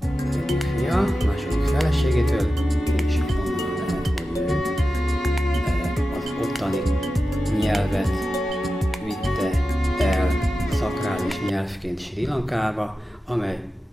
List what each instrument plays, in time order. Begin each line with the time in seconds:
Already playing: string section C#4
0.02 analog synth bass C#2, string section C#3 G#3 F4, cello B3, kick, open hi-hat, shaker
0.19 kalimba B3, open hi-hat, shaker
0.32 shaker
0.49 analog synth bass C#2, kalimba F4, finger snap, open hi-hat, claves, shaker
0.61 finger snap, open hi-hat, shaker
0.78 open hi-hat, shaker
0.91 analog synth bass G#1, kalimba B3, kick, shaker
1.08 kick, open hi-hat, shaker
1.21 analog synth bass C#2, kalimba G#4, kick, open hi-hat, claves, shaker
1.39 shaker
1.51 analog synth bass G#1, cello C#4, kalimba G#4, shaker
1.68 analog synth bass C#2, kalimba G#4, open hi-hat, shaker
1.80 kalimba C#4, finger snap, open hi-hat, shaker
1.97 kalimba F4, open hi-hat, claves, shaker
2.11 cello C#4, shaker
2.27 kalimba G#4, open hi-hat, shaker
2.40 analog synth bass D2, string section D3 A3 F#4, cello D4, kick, open hi-hat, shaker
2.57 kalimba C#4, open hi-hat, claves
2.70 shaker
2.87 analog synth bass D2, kalimba F#4, open hi-hat, muted conga, shaker
2.99 finger snap, open hi-hat, shaker
3.16 open hi-hat, high conga, shaker
3.29 analog synth bass D1, kalimba C#4, cello F#4, kick, muted conga, claves, shaker
3.46 open hi-hat, high conga, shaker
3.59 kalimba A4, open hi-hat, shaker
3.77 shaker
3.88 kalimba C#4, high conga, low conga, shaker
4.05 kick, open hi-hat, low conga, claves, shaker
4.18 finger snap, open hi-hat, shaker
4.35 kalimba C#5, open hi-hat, high conga, shaker
4.48 analog synth bass D2, cello F#4, high conga, shaker
4.65 kalimba C#4, open hi-hat, muted conga, shaker
4.78 analog synth bass C#2, string section C#3 G#3 F4 C#5, cello F4, kick, open hi-hat, claves, shaker
4.95 kalimba B3, open hi-hat, shaker
5.08 shaker
5.25 analog synth bass C#2, kalimba F4, finger snap, open hi-hat, shaker
5.38 finger snap, open hi-hat, shaker
5.54 open hi-hat, high conga, claves, shaker
5.67 analog synth bass G#1, kalimba B3, kick, muted conga, shaker
5.84 kick, open hi-hat, high conga, low conga, shaker
5.96 cello C#4, kalimba G#4, kick, open hi-hat, shaker
6.13 high conga, shaker
6.26 kalimba B3, cello C#4, claves, shaker
6.43 open hi-hat, shaker
6.56 finger snap, open hi-hat, shaker
6.73 kalimba B4, open hi-hat, shaker
6.85 analog synth bass C#2, cello C#4, low conga, shaker
7.02 kalimba B3, open hi-hat, high conga, claves, shaker
7.15 analog synth bass F#1, string section F#3 A4 G#5, cello D4, kick, open hi-hat, shaker
7.32 kalimba C#4, open hi-hat
7.46 shaker
7.62 analog synth bass F#1, kalimba A4, open hi-hat, muted conga, shaker
7.75 finger snap, open hi-hat, claves, shaker
7.92 open hi-hat, high conga, shaker
8.04 analog synth bass F#2, kalimba C#4, cello F#4, kick, muted conga, shaker
8.21 open hi-hat, high conga, shaker
8.34 kalimba C#5, open hi-hat, shaker
8.52 claves, shaker
8.64 kalimba C#4, high conga, low conga, shaker
8.81 kick, open hi-hat, low conga, shaker
8.94 finger snap, open hi-hat, shaker
9.11 kalimba F#5, open hi-hat, high conga, shaker
9.23 analog synth bass F#1, cello F#4, high conga, claves, shaker
9.40 kalimba C#4, open hi-hat, muted conga, shaker
9.53 analog synth bass C#2, string section C#3 G#3 F4, cello F4, kick, open hi-hat, shaker
9.69 kalimba B3, open hi-hat, shaker
9.84 shaker
9.99 analog synth bass C#2, kalimba F4, finger snap, open hi-hat, claves, shaker
10.13 finger snap, open hi-hat, shaker
10.30 open hi-hat, high conga, shaker
10.42 analog synth bass G#1, kalimba B3, kick, muted conga, shaker
10.58 kick, open hi-hat, high conga, low conga, shaker
10.72 cello C#4, kalimba G#4, kick, open hi-hat, claves, shaker
10.89 high conga, shaker
11.01 kalimba B3, shaker
11.19 open hi-hat, shaker
11.31 cello F4, finger snap, open hi-hat, shaker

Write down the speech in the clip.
egyik fia, második feleségétől, és onnan lehet, hogy ő az ottani nyelvet vitte el szakrális nyelvként Sri Lankába, amely